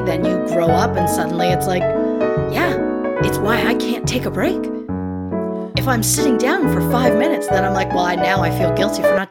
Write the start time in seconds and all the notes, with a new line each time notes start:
Already playing: B1 D#4 F#4
0.09 C#5
0.21 A3 B3 D#4 D#5
0.52 E5
0.67 F#1 F#2 A4 D#5 F#5
0.96 D#5 G#5
1.09 A3 B3 D#4
1.39 A4 D#5 F#5
1.49 F#1
1.81 A4 E5
1.95 A3 B3 D#4
2.21 F#4 A4 D#5
2.37 F#1
2.63 F#4 A4 C#5
2.77 A3 B3 D#4
3.04 C#5
3.16 D#4 F#4 B4
3.20 F#1
3.45 F#4 A4 D#5
3.62 A3 B3 D#4
4.04 F#1
4.45 A3 B3 D#4
4.89 F#2
5.31 F#3 A3 E4
5.75 B1
6.18 A3 B3 D#4 F#4 A4
6.62 E2 D4 G#4 B4
6.90 C#5
7.05 G#3 D4 E4 G#4 B4 D5
7.48 B1 B4 D5 F#5
7.75 G#5
7.90 G#3 D4 E4 G#5
8.17 B4 D5 F#5
8.36 B1
8.60 G#4 B4 E5
8.78 G#3 D4 E4
9.04 D5
9.08 G#4 B4